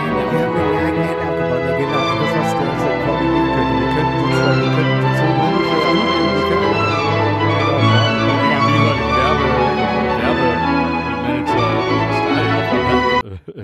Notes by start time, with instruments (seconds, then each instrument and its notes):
Already playing: viola section G4 C#5, violin section E5
0.09 double bass section B1, cello section G#3, violin section D#4 F#5, viola section F#4 B4
0.21 cello section F#3
0.31 double bass section B1, cello section D#3, viola section F#4 B4, violin section F#5
0.52 double bass section E2, cello section D#3, violin section G#4 E5, viola section G#4 B4
0.74 double bass section E2, viola section G#4 B4, violin section E5
0.94 double bass section E2, cello section E3, violin section E4 E5, viola section G#4 B4
1.06 violin section F#4
1.16 double bass section E2, violin section G#4 E5, viola section G#4 B4
1.37 double bass section E2, viola section G#4 B4, violin section E5
1.59 double bass section E2, viola section G#4 B4, violin section E5
1.79 double bass section A1, cello section A2, viola section E3 E4, violin section A4 C5 A5
1.90 violin section D6
2.11 violin section C6
2.21 viola section E4, violin section A4 C5 B5
2.30 violin section A5
2.40 violin section G5
2.60 double bass section B1, cello section B2, viola section D4, violin section B4 D5 F5
2.81 violin section E5
3.02 double bass section C2, cello section C3, viola section E3 E4, violin section A4 C5 A5
3.23 viola section E4
3.42 viola section D3, violin section C5
3.62 violin section B4
3.82 viola section E3, violin section A4 C5
4.03 violin section C5
4.23 double bass section C2, cello section C3, viola section E3 G4, violin section G4 C6
4.32 violin section F6
4.53 violin section E6
4.62 viola section G3 G4, violin section E4 D6
4.73 violin section C6
4.82 violin section B5
5.02 viola section E4, violin section A4 D5 A5
5.23 violin section G5
5.43 double bass section E1, cello section E2, viola section G3 E4, violin section G4 C5 C6
5.64 violin section B4
5.84 viola section E3, violin section C5
6.02 viola section E3
6.22 viola section G3 G4, violin section E4 C5
6.61 double bass section G#1, cello section G#2, viola section D3 E4, violin section G#4 D5 B5
6.71 viola section E3 D4, violin section B4 E5 E6
6.80 viola section D3 E4, violin section G#4 D5
6.90 viola section E3 D4, violin section B4 E5 D6
7.00 double bass section G#1, cello section G#2, viola section D3 E4, violin section G#4 D5 C#6
7.10 viola section E3 D4, violin section B4 E5 B5
7.20 viola section D3 E4, violin section G#4 D5 A5
7.29 viola section E3 D4, violin section B4 E5
7.38 double bass section G#1, cello section G#2, viola section D3 E4, violin section G#4 D5 B5
7.49 viola section E3 D4, violin section B4 E5 C#6
7.58 viola section D3 E4, violin section G#4 D5 D6
7.69 viola section E3 D4, violin section B4 E5
7.78 double bass section A1, cello section A2, viola section C#4 E4, violin section C#5 E5 C#6
7.88 viola section A3 C#4, violin section A4 C#5 F#6
7.98 viola section C#4 E4, violin section C#5 E5
8.08 viola section A3 C#4, violin section A4 C#5 E6
8.18 double bass section A1, cello section A2, viola section C#4 E4, violin section C#5 E5 D6
8.28 viola section A3 C#4, violin section A4 C#5 C#6
8.37 viola section C#4 E4, violin section C#5 E5 B5
8.47 viola section A3 C#4, violin section A4 C#5
8.57 double bass section A1, cello section A2, viola section C#4 E4, violin section C#5 E5 C#6
8.67 viola section A3 C#4, violin section A4 C#5 D6
8.76 viola section C#4 E4, violin section C#5 E5 C#6
8.87 viola section A3 C#4, violin section A4 C#5
8.97 double bass section D2, cello section D2, viola section A3 F#4, violin section A4 D5 A5
9.07 violin section D6
9.28 violin section C#6
9.37 viola section G#3, violin section B5
9.47 violin section A5
9.57 violin section G#5
9.78 viola section F#3 F#4, violin section B4 D5 F#5
9.88 violin section G#5
9.99 violin section C#5
10.09 violin section A5
10.20 double bass section E1, cello section E2, viola section B3 E4, violin section B4 A5
10.63 viola section C#4, violin section B4 G#5
10.84 viola section B3
11.06 viola section C#4
11.27 viola section D4
11.47 double bass section A1, viola section C#4 E4, cello section F#4, violin section A4 A5
11.57 violin section D5 D6
11.68 viola section C#4 E4
11.78 violin section C#5 C#6
11.88 double bass section A1, viola section C#4 E4, cello section E4, violin section B4 B5
11.98 violin section A4 A5
12.08 viola section C#4 E4, violin section G#4 G#5
12.28 double bass section A1, viola section C#4 E4, violin section F#4 F#5, cello section A4
12.49 viola section C#4 E4, violin section E4 E5
12.70 double bass section D2, viola section B3 F#4, cello section F#4, violin section B4 B5
12.90 viola section B3 F#4
13.10 double bass section D2, viola section B3 F#4, cello section B4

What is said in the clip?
Händen die aufgebaut. haben mir die die eigenen Fans. Hände aufgebaut. Ja, genau. Etwas, was der FC St. Pauli nicht könnte. Wir könnten sozusagen, wir könnten soziologische Mit Studien, die wir Steine könnten, dahin ge- genau, ein Bau, Bauwagen. Ja, wie soll ein wir bauen. Werbe, äh, Werbemanager ein Stadion aufbauen? Hä?